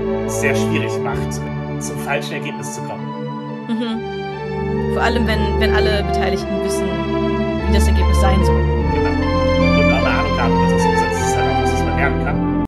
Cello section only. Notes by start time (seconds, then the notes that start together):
Already playing: A2
1.12 D3
3.92 D2
6.42 C#2
7.60 D2
8.82 F2
11.17 E2
12.32 F2